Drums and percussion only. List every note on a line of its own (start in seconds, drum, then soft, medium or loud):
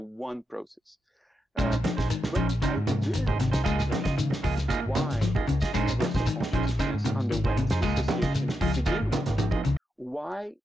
1.59 kick medium
1.59 closed hi-hat medium
1.59 shekere medium
1.72 shekere medium
1.84 snare medium
1.84 closed hi-hat soft
1.84 high conga medium
1.98 kick medium
1.98 snare medium
1.98 shekere soft
2.10 closed hi-hat medium
2.10 shekere medium
2.23 snare medium
2.23 high conga medium
2.35 kick medium
2.35 closed hi-hat soft
2.35 shekere soft
2.49 closed hi-hat soft
2.49 shekere medium
2.62 kick medium
2.62 snare soft
2.62 closed hi-hat medium
2.62 shekere medium
2.87 closed hi-hat soft
2.87 high conga medium
2.87 shekere medium
3.02 snare soft
3.02 shekere soft
3.14 closed hi-hat medium
3.14 shekere medium
3.26 kick medium
3.26 high conga medium
3.39 snare soft
3.39 closed hi-hat medium
3.39 high conga medium
3.39 shekere soft
3.53 snare medium
3.53 closed hi-hat soft
3.53 shekere medium
3.66 kick medium
3.66 closed hi-hat medium
3.66 shekere medium
3.80 snare soft
3.80 shekere medium
3.92 snare medium
3.92 closed hi-hat soft
3.92 high conga medium
4.04 kick medium
4.04 snare medium
4.04 closed hi-hat soft
4.04 high conga medium
4.04 shekere soft
4.18 closed hi-hat medium
4.18 shekere medium
4.30 snare medium
4.30 high conga medium
4.44 kick medium
4.44 open hi-hat medium
4.44 shekere soft
4.57 snare soft
4.57 closed hi-hat soft
4.57 shekere medium
4.69 kick medium
4.69 closed hi-hat medium
4.69 high conga medium
4.69 shekere medium
4.95 snare soft
4.95 closed hi-hat soft
4.95 high conga medium
4.95 shekere medium
5.10 snare soft
5.10 closed hi-hat soft
5.10 shekere soft
5.21 snare soft
5.21 closed hi-hat medium
5.21 shekere medium
5.35 kick medium
5.35 high conga medium
5.47 closed hi-hat soft
5.47 high conga medium
5.47 shekere soft
5.61 kick medium
5.61 snare medium
5.61 closed hi-hat soft
5.61 shekere medium
5.74 kick medium
5.74 closed hi-hat medium
5.74 shekere medium
5.88 shekere medium
6.00 snare medium
6.00 closed hi-hat soft
6.00 high conga medium
6.14 kick medium
6.14 snare medium
6.14 high conga medium
6.14 shekere soft
6.26 closed hi-hat medium
6.26 shekere medium
6.40 snare medium
6.40 high conga medium
6.53 kick medium
6.53 closed hi-hat soft
6.53 shekere soft
6.67 snare soft
6.67 closed hi-hat soft
6.67 shekere medium
6.79 kick medium
6.79 snare soft
6.79 closed hi-hat medium
6.79 high conga medium
6.79 shekere medium
7.05 closed hi-hat medium
7.05 high conga medium
7.05 shekere medium
7.20 shekere soft
7.32 closed hi-hat medium
7.32 shekere medium
7.44 kick medium
7.44 high conga medium
7.57 closed hi-hat medium
7.57 high conga medium
7.57 shekere soft
7.70 snare medium
7.70 closed hi-hat medium
7.70 shekere medium
7.82 kick medium
7.82 closed hi-hat medium
7.82 shekere medium
7.97 snare soft
7.97 shekere medium
8.08 snare medium
8.08 closed hi-hat soft
8.08 high conga medium
8.22 kick medium
8.22 snare medium
8.22 closed hi-hat soft
8.22 high conga medium
8.22 shekere soft
8.34 closed hi-hat medium
8.34 shekere medium
8.48 snare medium
8.48 high conga medium
8.61 kick medium
8.61 open hi-hat medium
8.61 shekere soft
8.74 closed hi-hat soft
8.74 shekere medium
8.86 kick medium
8.86 closed hi-hat medium
8.86 high conga medium
8.86 shekere medium
9.12 snare soft
9.12 closed hi-hat soft
9.12 high conga medium
9.12 shekere medium
9.26 snare soft
9.26 closed hi-hat soft
9.26 high conga medium
9.26 shekere soft
9.38 closed hi-hat medium
9.38 high conga loud
9.38 shekere medium
9.51 kick medium
9.51 low conga medium
9.65 closed hi-hat soft
9.65 shekere soft